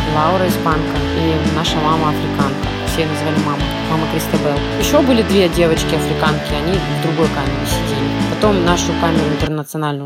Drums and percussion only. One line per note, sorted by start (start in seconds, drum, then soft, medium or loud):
0.48 snare loud
0.48 open hi-hat medium
0.72 kick medium
0.85 snare soft
0.96 kick medium
0.96 open hi-hat medium
1.44 snare loud
1.44 open hi-hat soft
1.68 kick medium
1.91 open hi-hat soft
2.39 snare loud
2.39 open hi-hat medium
2.63 kick medium
2.87 kick medium
2.87 open hi-hat medium
3.36 snare loud
3.36 open hi-hat medium
3.60 kick loud
3.84 open hi-hat medium
4.32 snare loud
4.32 open hi-hat medium
4.57 kick medium
4.70 snare soft
4.80 kick medium
4.80 open hi-hat medium
5.28 snare loud
5.28 open hi-hat medium
5.53 kick medium
5.76 kick loud
5.76 open hi-hat medium
6.25 snare loud
6.25 open hi-hat medium
6.50 kick medium
6.74 kick medium
6.74 open hi-hat medium
7.22 snare loud
7.22 open hi-hat medium
7.47 kick medium
7.71 kick loud
7.71 open hi-hat medium
8.19 snare loud
8.19 open hi-hat medium
8.43 kick medium
8.68 kick medium
8.68 open hi-hat medium
9.15 snare loud
9.15 open hi-hat medium
9.40 kick loud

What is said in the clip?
Лаура испанка и наша мама африканка. Все ее называли мама. Мама Кристабел. Еще были две девочки африканки, они в другой камере сидели. Потом нашу камеру интернациональную